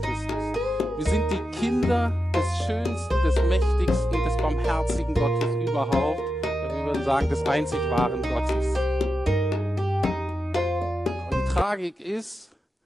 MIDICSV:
0, 0, Header, 1, 5, 480
1, 0, Start_track
1, 0, Key_signature, -3, "major"
1, 0, Tempo, 513259
1, 266, Time_signature, 4, 2, 24, 8
1, 10863, End_track
2, 0, Start_track
2, 0, Title_t, "Nylon-string guitar"
2, 0, Program_c, 0, 24
2, 285, Note_on_c, 0, 68, 86
2, 522, Note_off_c, 0, 68, 0
2, 522, Note_on_c, 0, 72, 83
2, 960, Note_off_c, 0, 72, 0
2, 1002, Note_on_c, 0, 70, 91
2, 1217, Note_off_c, 0, 70, 0
2, 1241, Note_on_c, 0, 68, 86
2, 1304, Note_off_c, 0, 68, 0
2, 1479, Note_on_c, 0, 67, 78
2, 1918, Note_off_c, 0, 67, 0
2, 2191, Note_on_c, 0, 72, 104
2, 2255, Note_off_c, 0, 72, 0
2, 2433, Note_on_c, 0, 74, 90
2, 2874, Note_off_c, 0, 74, 0
2, 2907, Note_on_c, 0, 72, 92
2, 3147, Note_off_c, 0, 72, 0
2, 3151, Note_on_c, 0, 70, 90
2, 3370, Note_off_c, 0, 70, 0
2, 3384, Note_on_c, 0, 68, 91
2, 3627, Note_on_c, 0, 72, 88
2, 3630, Note_off_c, 0, 68, 0
2, 3860, Note_off_c, 0, 72, 0
2, 3864, Note_on_c, 0, 70, 80
2, 4339, Note_off_c, 0, 70, 0
2, 4343, Note_on_c, 0, 74, 96
2, 4825, Note_off_c, 0, 74, 0
2, 4828, Note_on_c, 0, 70, 94
2, 5507, Note_off_c, 0, 70, 0
2, 5545, Note_on_c, 0, 72, 93
2, 5777, Note_off_c, 0, 72, 0
2, 5781, Note_on_c, 0, 70, 81
2, 6228, Note_off_c, 0, 70, 0
2, 6262, Note_on_c, 0, 74, 81
2, 6982, Note_off_c, 0, 74, 0
2, 6986, Note_on_c, 0, 72, 76
2, 7224, Note_off_c, 0, 72, 0
2, 7228, Note_on_c, 0, 70, 83
2, 7671, Note_off_c, 0, 70, 0
2, 7951, Note_on_c, 0, 67, 97
2, 8170, Note_off_c, 0, 67, 0
2, 8191, Note_on_c, 0, 72, 99
2, 8667, Note_off_c, 0, 72, 0
2, 8671, Note_on_c, 0, 70, 88
2, 8890, Note_off_c, 0, 70, 0
2, 8913, Note_on_c, 0, 68, 76
2, 9131, Note_off_c, 0, 68, 0
2, 9155, Note_on_c, 0, 67, 83
2, 9596, Note_off_c, 0, 67, 0
2, 9872, Note_on_c, 0, 72, 93
2, 10110, Note_off_c, 0, 72, 0
2, 10114, Note_on_c, 0, 74, 94
2, 10556, Note_off_c, 0, 74, 0
2, 10597, Note_on_c, 0, 72, 96
2, 10815, Note_off_c, 0, 72, 0
2, 10833, Note_on_c, 0, 70, 93
2, 10863, Note_off_c, 0, 70, 0
2, 10863, End_track
3, 0, Start_track
3, 0, Title_t, "Cuban tres"
3, 0, Program_c, 1, 25
3, 29, Note_on_c, 1, 63, 93
3, 493, Note_off_c, 1, 63, 0
3, 506, Note_on_c, 1, 68, 82
3, 971, Note_off_c, 1, 68, 0
3, 985, Note_on_c, 1, 63, 81
3, 1450, Note_off_c, 1, 63, 0
3, 1466, Note_on_c, 1, 68, 72
3, 1698, Note_off_c, 1, 68, 0
3, 1709, Note_on_c, 1, 63, 72
3, 2172, Note_off_c, 1, 63, 0
3, 2188, Note_on_c, 1, 65, 76
3, 2651, Note_off_c, 1, 65, 0
3, 2665, Note_on_c, 1, 68, 63
3, 2897, Note_off_c, 1, 68, 0
3, 2902, Note_on_c, 1, 72, 75
3, 3368, Note_off_c, 1, 72, 0
3, 3381, Note_on_c, 1, 68, 72
3, 3847, Note_off_c, 1, 68, 0
3, 3863, Note_on_c, 1, 65, 84
3, 4328, Note_off_c, 1, 65, 0
3, 4341, Note_on_c, 1, 70, 71
3, 4807, Note_off_c, 1, 70, 0
3, 4821, Note_on_c, 1, 65, 78
3, 5287, Note_off_c, 1, 65, 0
3, 5301, Note_on_c, 1, 70, 62
3, 5534, Note_off_c, 1, 70, 0
3, 5535, Note_on_c, 1, 65, 75
3, 6004, Note_off_c, 1, 65, 0
3, 6018, Note_on_c, 1, 63, 80
3, 6486, Note_off_c, 1, 63, 0
3, 6498, Note_on_c, 1, 67, 65
3, 6732, Note_off_c, 1, 67, 0
3, 6737, Note_on_c, 1, 70, 76
3, 7205, Note_off_c, 1, 70, 0
3, 7220, Note_on_c, 1, 67, 66
3, 7686, Note_off_c, 1, 67, 0
3, 7701, Note_on_c, 1, 63, 90
3, 8167, Note_off_c, 1, 63, 0
3, 8183, Note_on_c, 1, 67, 79
3, 8648, Note_off_c, 1, 67, 0
3, 8660, Note_on_c, 1, 63, 87
3, 9127, Note_off_c, 1, 63, 0
3, 9139, Note_on_c, 1, 67, 70
3, 9374, Note_off_c, 1, 67, 0
3, 9383, Note_on_c, 1, 63, 81
3, 9849, Note_off_c, 1, 63, 0
3, 9862, Note_on_c, 1, 65, 84
3, 10329, Note_off_c, 1, 65, 0
3, 10343, Note_on_c, 1, 68, 68
3, 10576, Note_off_c, 1, 68, 0
3, 10583, Note_on_c, 1, 72, 75
3, 10863, Note_off_c, 1, 72, 0
3, 10863, End_track
4, 0, Start_track
4, 0, Title_t, "Upright bass"
4, 0, Program_c, 2, 32
4, 0, Note_on_c, 2, 32, 81
4, 924, Note_off_c, 2, 32, 0
4, 988, Note_on_c, 2, 39, 90
4, 1668, Note_off_c, 2, 39, 0
4, 1703, Note_on_c, 2, 41, 82
4, 2841, Note_off_c, 2, 41, 0
4, 2903, Note_on_c, 2, 36, 91
4, 3585, Note_off_c, 2, 36, 0
4, 3623, Note_on_c, 2, 34, 84
4, 4761, Note_off_c, 2, 34, 0
4, 4821, Note_on_c, 2, 46, 92
4, 5504, Note_off_c, 2, 46, 0
4, 5540, Note_on_c, 2, 39, 77
4, 6679, Note_off_c, 2, 39, 0
4, 6739, Note_on_c, 2, 39, 97
4, 7423, Note_off_c, 2, 39, 0
4, 7462, Note_on_c, 2, 36, 79
4, 8601, Note_off_c, 2, 36, 0
4, 8664, Note_on_c, 2, 43, 96
4, 9346, Note_off_c, 2, 43, 0
4, 9385, Note_on_c, 2, 41, 89
4, 10524, Note_off_c, 2, 41, 0
4, 10585, Note_on_c, 2, 36, 100
4, 10863, Note_off_c, 2, 36, 0
4, 10863, End_track
5, 0, Start_track
5, 0, Title_t, "Drums"
5, 35, Note_on_c, 9, 60, 33
5, 128, Note_off_c, 9, 60, 0
5, 274, Note_on_c, 9, 60, 63
5, 368, Note_off_c, 9, 60, 0
5, 747, Note_on_c, 9, 60, 65
5, 841, Note_off_c, 9, 60, 0
5, 992, Note_on_c, 9, 60, 39
5, 1086, Note_off_c, 9, 60, 0
5, 1229, Note_on_c, 9, 60, 68
5, 1322, Note_off_c, 9, 60, 0
5, 1471, Note_on_c, 9, 60, 36
5, 1564, Note_off_c, 9, 60, 0
5, 1708, Note_on_c, 9, 60, 35
5, 1708, Note_on_c, 9, 61, 77
5, 1802, Note_off_c, 9, 60, 0
5, 1802, Note_off_c, 9, 61, 0
5, 1946, Note_on_c, 9, 60, 35
5, 2039, Note_off_c, 9, 60, 0
5, 2187, Note_on_c, 9, 60, 73
5, 2281, Note_off_c, 9, 60, 0
5, 2670, Note_on_c, 9, 60, 59
5, 2763, Note_off_c, 9, 60, 0
5, 2908, Note_on_c, 9, 60, 39
5, 3002, Note_off_c, 9, 60, 0
5, 3146, Note_on_c, 9, 60, 77
5, 3240, Note_off_c, 9, 60, 0
5, 3389, Note_on_c, 9, 60, 34
5, 3482, Note_off_c, 9, 60, 0
5, 3627, Note_on_c, 9, 60, 35
5, 3627, Note_on_c, 9, 61, 85
5, 3721, Note_off_c, 9, 60, 0
5, 3721, Note_off_c, 9, 61, 0
5, 3865, Note_on_c, 9, 60, 33
5, 3959, Note_off_c, 9, 60, 0
5, 4104, Note_on_c, 9, 60, 63
5, 4198, Note_off_c, 9, 60, 0
5, 4578, Note_on_c, 9, 60, 57
5, 4672, Note_off_c, 9, 60, 0
5, 4825, Note_on_c, 9, 60, 37
5, 4918, Note_off_c, 9, 60, 0
5, 5061, Note_on_c, 9, 60, 71
5, 5155, Note_off_c, 9, 60, 0
5, 5301, Note_on_c, 9, 60, 38
5, 5394, Note_off_c, 9, 60, 0
5, 5542, Note_on_c, 9, 60, 35
5, 5542, Note_on_c, 9, 61, 88
5, 5636, Note_off_c, 9, 60, 0
5, 5636, Note_off_c, 9, 61, 0
5, 5781, Note_on_c, 9, 60, 35
5, 5874, Note_off_c, 9, 60, 0
5, 6018, Note_on_c, 9, 60, 64
5, 6111, Note_off_c, 9, 60, 0
5, 6494, Note_on_c, 9, 60, 59
5, 6588, Note_off_c, 9, 60, 0
5, 6740, Note_on_c, 9, 60, 38
5, 6833, Note_off_c, 9, 60, 0
5, 6976, Note_on_c, 9, 60, 68
5, 7069, Note_off_c, 9, 60, 0
5, 7218, Note_on_c, 9, 60, 38
5, 7311, Note_off_c, 9, 60, 0
5, 7460, Note_on_c, 9, 60, 36
5, 7460, Note_on_c, 9, 61, 81
5, 7554, Note_off_c, 9, 60, 0
5, 7554, Note_off_c, 9, 61, 0
5, 7701, Note_on_c, 9, 60, 37
5, 7795, Note_off_c, 9, 60, 0
5, 7942, Note_on_c, 9, 60, 64
5, 8035, Note_off_c, 9, 60, 0
5, 8424, Note_on_c, 9, 60, 61
5, 8518, Note_off_c, 9, 60, 0
5, 8666, Note_on_c, 9, 60, 36
5, 8760, Note_off_c, 9, 60, 0
5, 8903, Note_on_c, 9, 60, 65
5, 8996, Note_off_c, 9, 60, 0
5, 9142, Note_on_c, 9, 60, 33
5, 9235, Note_off_c, 9, 60, 0
5, 9386, Note_on_c, 9, 60, 34
5, 9386, Note_on_c, 9, 61, 84
5, 9479, Note_off_c, 9, 60, 0
5, 9479, Note_off_c, 9, 61, 0
5, 9622, Note_on_c, 9, 60, 35
5, 9715, Note_off_c, 9, 60, 0
5, 9861, Note_on_c, 9, 60, 68
5, 9954, Note_off_c, 9, 60, 0
5, 10345, Note_on_c, 9, 60, 61
5, 10439, Note_off_c, 9, 60, 0
5, 10588, Note_on_c, 9, 60, 38
5, 10681, Note_off_c, 9, 60, 0
5, 10828, Note_on_c, 9, 60, 65
5, 10863, Note_off_c, 9, 60, 0
5, 10863, End_track
0, 0, End_of_file